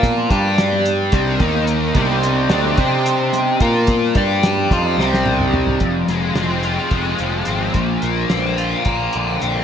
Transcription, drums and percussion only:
0.03 kick medium
0.03 closed hi-hat medium
0.03 high conga medium
0.18 low conga medium
0.30 kick loud
0.30 closed hi-hat medium
0.58 snare loud
0.58 closed hi-hat medium
0.72 high conga medium
0.72 low conga medium
0.85 closed hi-hat medium
1.12 kick loud
1.12 closed hi-hat medium
1.40 kick medium
1.40 closed hi-hat medium
1.40 high conga medium
1.40 low conga medium
1.67 closed hi-hat medium
1.95 kick medium
1.95 closed hi-hat medium
1.95 high conga medium
2.10 low conga medium
2.23 closed hi-hat medium
2.50 snare medium
2.50 closed hi-hat medium
2.64 high conga medium
2.64 low conga medium
2.77 kick loud
2.77 closed hi-hat medium
3.05 closed hi-hat medium
3.05 low conga soft
3.33 closed hi-hat medium
3.33 high conga medium
3.33 low conga medium
3.60 kick loud
3.60 closed hi-hat medium
3.87 kick loud
3.87 closed hi-hat medium
3.87 high conga medium
4.02 low conga medium
4.15 kick loud
4.15 closed hi-hat medium
4.29 low conga soft
4.43 snare loud
4.43 closed hi-hat medium
4.56 high conga medium
4.56 low conga medium
4.71 kick medium
4.71 snare soft
4.71 closed hi-hat medium
5.00 snare medium
5.14 snare medium
5.25 high tom medium
5.25 high conga medium
5.25 low conga medium
5.40 mid tom medium
5.40 high conga soft
5.53 mid tom medium
5.53 low conga medium
5.66 floor tom medium
5.66 low conga medium
5.80 kick medium
5.80 closed hi-hat medium
6.08 snare soft
6.08 closed hi-hat medium
6.35 snare medium
6.35 closed hi-hat medium
6.63 closed hi-hat soft
6.91 kick medium
6.91 closed hi-hat medium
7.18 closed hi-hat soft
7.45 closed hi-hat medium
7.74 kick medium
7.74 closed hi-hat medium
8.02 closed hi-hat medium
8.30 snare medium
8.30 closed hi-hat medium
8.58 closed hi-hat medium
8.85 kick medium
8.85 closed hi-hat medium
9.13 closed hi-hat medium
9.41 closed hi-hat medium

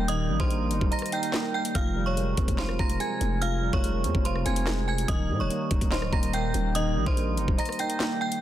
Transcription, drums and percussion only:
0.08 closed hi-hat medium
0.40 kick loud
0.51 closed hi-hat medium
0.71 closed hi-hat medium
0.81 kick loud
0.92 closed hi-hat medium
0.99 cross-stick medium
0.99 closed hi-hat medium
1.06 closed hi-hat medium
1.12 closed hi-hat medium
1.23 closed hi-hat medium
1.33 cross-stick loud
1.33 snare loud
1.33 clap medium
1.65 closed hi-hat medium
1.75 kick loud
1.75 closed hi-hat medium
2.17 closed hi-hat medium
2.37 kick loud
2.37 closed hi-hat medium
2.48 kick loud
2.48 closed hi-hat medium
2.58 snare loud
2.58 clap medium
2.69 cross-stick loud
2.79 kick loud
2.90 closed hi-hat medium
3.00 closed hi-hat medium
3.21 closed hi-hat medium
3.42 closed hi-hat medium
3.73 kick medium
3.84 closed hi-hat medium
4.04 closed hi-hat medium
4.15 kick medium
4.25 closed hi-hat medium
4.36 cross-stick medium
4.46 closed hi-hat medium
4.56 closed hi-hat medium
4.67 cross-stick loud
4.67 snare loud
4.67 clap loud
4.98 closed hi-hat medium
5.08 kick loud
5.08 closed hi-hat medium
5.50 closed hi-hat medium
5.71 kick loud
5.71 closed hi-hat medium
5.81 kick loud
5.81 closed hi-hat medium
5.92 snare loud
5.92 clap medium
6.02 cross-stick loud
6.13 kick loud
6.23 closed hi-hat medium
6.33 closed hi-hat medium
6.54 closed hi-hat medium
6.75 closed hi-hat medium
7.06 kick loud
7.17 closed hi-hat medium
7.37 closed hi-hat medium
7.48 kick loud
7.59 closed hi-hat medium
7.65 cross-stick medium
7.65 closed hi-hat medium
7.72 closed hi-hat medium
7.79 closed hi-hat medium
7.90 closed hi-hat medium
8.00 cross-stick loud
8.00 snare loud
8.00 clap medium
8.32 closed hi-hat medium

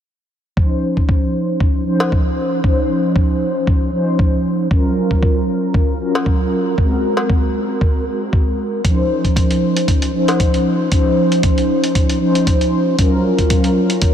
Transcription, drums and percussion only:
0.57 kick loud
0.97 kick medium
1.09 kick loud
1.60 kick loud
2.00 cowbell medium
2.12 kick loud
2.64 kick loud
3.16 kick loud
3.67 kick loud
4.19 kick loud
4.71 kick loud
5.11 kick medium
5.23 kick loud
5.74 kick loud
6.15 cowbell medium
6.26 kick loud
6.78 kick loud
7.17 cowbell medium
7.30 kick loud
7.81 kick loud
8.33 kick loud
8.85 kick loud
8.85 closed hi-hat medium
9.24 kick medium
9.24 closed hi-hat soft
9.36 kick loud
9.36 closed hi-hat medium
9.51 closed hi-hat soft
9.77 closed hi-hat soft
9.88 kick loud
9.88 closed hi-hat medium
10.02 closed hi-hat soft
10.28 closed hi-hat soft
10.28 cowbell medium
10.40 kick loud
10.40 closed hi-hat medium
10.54 closed hi-hat soft
10.92 kick loud
10.92 closed hi-hat medium
11.32 closed hi-hat soft
11.43 kick loud
11.43 closed hi-hat medium
11.58 closed hi-hat soft
11.84 closed hi-hat soft
11.95 kick loud
11.95 closed hi-hat medium
12.10 closed hi-hat soft
12.35 closed hi-hat soft
12.47 kick loud
12.47 closed hi-hat medium
12.61 closed hi-hat soft
12.99 kick loud
12.99 closed hi-hat medium
13.39 kick medium
13.39 closed hi-hat soft
13.50 kick loud
13.50 closed hi-hat medium
13.64 closed hi-hat soft
13.90 closed hi-hat soft
14.02 kick loud
14.02 closed hi-hat medium

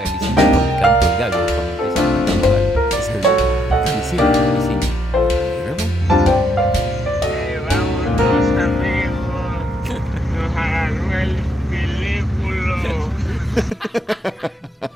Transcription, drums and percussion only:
0.05 hi-hat pedal medium
0.21 snare medium
0.37 snare loud
0.53 kick medium
0.53 crash medium
1.01 kick soft
1.01 hi-hat pedal medium
1.01 ride medium
1.32 ride soft
1.48 kick soft
1.48 ride medium
1.96 kick soft
1.96 hi-hat pedal medium
1.96 ride medium
2.27 snare medium
2.27 ride soft
2.43 kick soft
2.43 ride medium
2.75 kick medium
2.91 kick soft
2.91 hi-hat pedal soft
2.91 ride medium
3.22 snare medium
3.22 ride soft
3.38 kick soft
3.38 ride medium
3.70 kick medium
3.86 kick soft
3.86 hi-hat pedal medium
3.86 ride medium
4.18 ride soft
4.34 kick soft
4.34 ride medium
4.81 kick soft
4.81 hi-hat pedal medium
4.81 ride medium
5.30 kick soft
5.30 ride medium
5.78 kick soft
5.78 hi-hat pedal medium
5.78 ride medium
6.26 kick soft
6.26 ride medium
6.74 kick soft
6.74 hi-hat pedal medium
6.74 ride medium
7.22 kick soft
7.22 ride medium
7.70 kick soft
7.70 hi-hat pedal medium
7.70 ride medium
8.18 kick medium
8.18 crash medium
8.50 cymbal swell soft

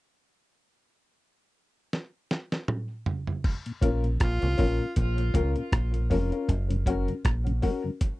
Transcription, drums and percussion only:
1.93 snare medium
2.31 snare medium
2.52 snare medium
2.68 mid tom medium
3.06 floor tom medium
3.27 floor tom medium
3.44 kick loud
3.44 crash medium
3.66 closed hi-hat medium
3.82 kick medium
3.82 closed hi-hat medium
4.04 closed hi-hat soft
4.20 kick loud
4.20 cross-stick loud
4.20 closed hi-hat medium
4.42 closed hi-hat soft
4.58 kick loud
4.58 open hi-hat medium
4.96 kick loud
4.96 closed hi-hat medium
5.18 closed hi-hat medium
5.34 kick medium
5.34 closed hi-hat medium
5.56 closed hi-hat soft
5.72 kick loud
5.72 cross-stick loud
5.72 closed hi-hat medium
5.94 closed hi-hat soft
6.11 kick medium
6.11 open hi-hat medium
6.32 closed hi-hat soft
6.49 kick loud
6.49 closed hi-hat medium
6.70 closed hi-hat medium
6.86 kick medium
6.86 closed hi-hat medium
7.08 closed hi-hat soft
7.25 kick loud
7.25 cross-stick loud
7.25 closed hi-hat medium
7.47 closed hi-hat soft
7.62 kick medium
7.62 open hi-hat medium
8.01 kick loud
8.01 closed hi-hat medium

